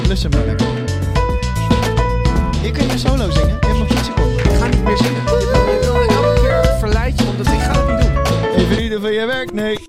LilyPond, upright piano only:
<<
  \new Staff \with { instrumentName = "Upright piano" } { \time 4/4 \key b \minor \tempo 4 = 109 r4 a'4 b'4 b'16 a'16 b'8~ | b'8 r4 r16. cis''32 d''8 b'4 a'8 | gis'8. b'8. d''8 b'16 gis'8 b'16 b'16 d''8 e''16 | e''8 r4 a''16 fis''16 cis''16 e''8 cis''8 a'8. | }
  \new Staff \with { instrumentName = "Upright piano" } { \time 4/4 \key b \minor r8 <d a cis'>4. r2 | <e a b>8 r2. r8 | <fis gis d'>8 r4. <fis gis d'>8 r4. | r4. <e a cis'>2~ <e a cis'>8 | }
>>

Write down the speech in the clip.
blus hem maar lekker. Hier kun je een solo zingen. Je hebt nog 10 seconden. Ik ga niet meer zingen. Je, wil- je wil elke keer verleid je me, omdat ik ga dat niet doen. Even niet van je werk, nee.